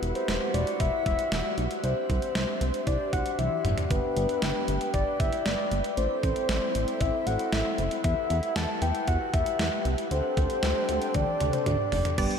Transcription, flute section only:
Already playing: E4 F#4 G4 F#5
1.84 D4 G4 C5 E5
3.91 B4 G5
5.97 C4 E4 A4 E5
8.04 G4 B4 F#5
10.11 D4 A4 G5
12.18 D4 G4 B4 G5

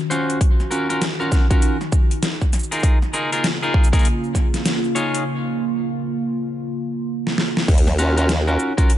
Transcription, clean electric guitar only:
0.10 C#4 F4 F#4 C5
0.71 C#4 F4 F#4 A#4
0.89 C#4 F4 F#4 A#4
1.20 C#4 F4 F#4 A#4
1.50 C#4 F4 F#4 A#4
2.71 D#4 F4 G#4 A#4
3.13 D#4 F4 G#4 A#4
3.32 D#4 F4 G#4 A#4
3.62 D#4 F4 G#4 A#4
3.93 D#4 F4 G#4 A#4
4.95 D#4 F4 G#4 C#5
7.98 C#4 F4 F#4 A#4
8.17 C#4 F4 F#4 A#4
8.47 C#4 F4 F#4 A#4
8.77 C#4 F4 F#4 A#4

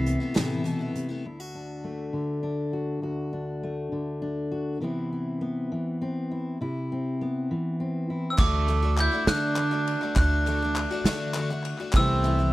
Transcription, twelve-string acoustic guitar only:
Already playing: A3 B3 E4
0.20 A3 B3 E4
0.34 C3 E3 A3 B3 E4
0.64 E3 A3 B3 E4
0.79 A3 B3 E4
1.09 A3 B3 E4
8.37 D3 A3 D4 F#4
8.68 D3 A3 D4 F#4
8.82 A3 D4 F#4
9.11 A3 D4 F#4
9.27 D3 A3 D4 F#4
9.56 D3 A3 D4 F#4
9.71 A3 D4 F#4
10.01 A3 D4 F#4
10.16 D3 A3 D4 F#4
10.46 D3 A3 D4 F#4
10.62 A3 D4 F#4
10.91 A3 D4 F#4
11.06 D3 A3 D4 F#4
11.35 D3 A3 D4 F#4
11.50 A3 D4 F#4
11.80 A3 D4 F#4
11.95 C3 E3 A3 B3 E4
12.24 E3 A3 B3 E4
12.39 A3 B3 E4

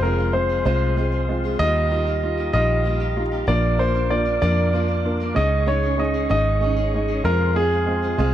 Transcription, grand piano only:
0.03 A#4
0.33 C5
0.66 C5
1.59 D#5
2.53 D#5
3.48 D5
3.79 C5
4.10 D5
4.42 D5
5.36 D#5
5.68 C#5
5.99 D#5
6.31 D#5
7.25 A#4
7.56 G#4
8.19 G#4

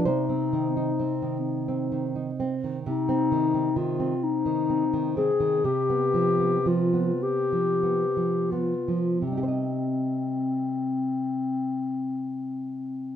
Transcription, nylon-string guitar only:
0.05 C3 C5
0.29 C4
0.53 D#3
0.77 D#4
0.99 C4
1.22 D#3
1.68 C4
1.92 D#3
2.16 D#4
2.40 C4
2.64 D#3
2.86 C3
3.09 C4
3.32 D#3
3.54 C4
3.76 D#3
4.00 C4
4.46 D#3
4.70 C4
4.93 D#3
5.17 C4
5.40 D#3
5.64 C3
5.90 B3
6.14 F3
6.40 B3
6.66 F3
6.94 B3
7.53 F3
7.83 B3
8.17 F3
8.52 B3
8.88 F3
9.22 C3
9.27 G3
9.32 D#4
9.37 G4
9.43 C5
9.48 D#5

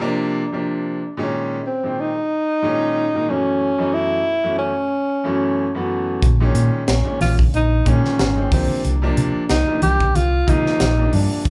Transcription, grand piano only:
0.00 C3 F3 A#3 D4
0.52 C3 F3 A#3 D4
1.17 A#2 D#3 G#3 C#4
1.65 G#3 C#4
1.83 A#2 D#3 G#3 C4
2.15 G#3 D#4
2.62 A#2 D#3 G#3 C#4
3.14 A#2 D#3 G#3 A#3
3.28 F#2 B2 E3 A3 C#4
3.78 F#2 B2 E3 A3 D#4
4.25 A3 B3
4.43 F#2 B2 E3 A3 C#4
4.77 A3 C#4
5.24 F#2 B2 E3 A3 C#4
5.74 F#2 B2 E3 A3 B3
6.40 A#2 D#3 G#3 C#4
6.87 G#3 C#4
7.04 A#2 D#3 G#3 C#4
7.38 G#3 C#4
7.85 A#2 D#3 G#3 C#4
8.36 A#2 D#3 G#3 C4
8.52 C3 F3 A#3 D4
9.02 C3 F3 A#3 D4
9.49 A#3 D4
9.67 C3 F3 A#3 D4
10.00 A#3 D4
10.47 C3 F3 A#3 F4
10.97 C3 F3 A#3 D4

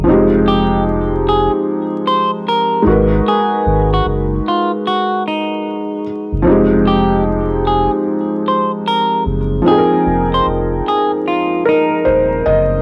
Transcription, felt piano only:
0.04 F3 C4
0.09 D#4 G4
0.14 G#3
2.82 G#3 D#4
2.87 F#4 A#4
2.92 B4
6.42 F3 C4
6.47 D#4 G4
6.52 G#3
9.62 F3 C4
9.66 D#4 G5
9.71 G#4
9.78 A#4
11.65 A#4
12.05 C5
12.46 D#5

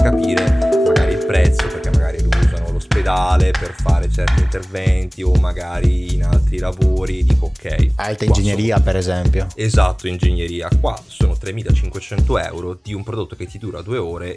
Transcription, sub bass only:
0.96 F#1
1.35 C#2
1.59 E1
1.84 F#1
2.18 A1
2.67 F#1
3.05 F#1
3.30 C#2
3.54 E1
3.79 F#1
4.03 A1
4.13 F#1
4.27 C#2
4.86 E1
5.25 B1
5.50 D1
5.74 E1
6.08 G1
6.57 E1
6.96 E1
7.20 B1
7.45 D1
7.69 E1

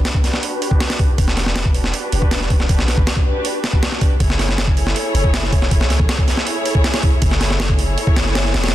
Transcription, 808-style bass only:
1.18 E1
2.13 E1
2.50 D1
2.79 B1
2.97 G1
4.20 F#1
5.14 F#1
5.52 E1
5.80 C#2
5.99 A1
7.22 F#1
8.17 F#1
8.54 E1

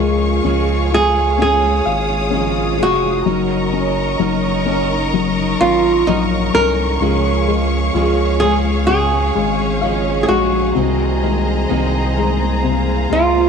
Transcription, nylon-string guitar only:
Already playing: A#4
0.94 G#4
1.42 G#4
2.83 F#4
5.61 F4
6.07 D#4
6.55 A#4
8.40 G#4
8.87 G#4
10.23 G#4
10.28 F#4
13.13 F4

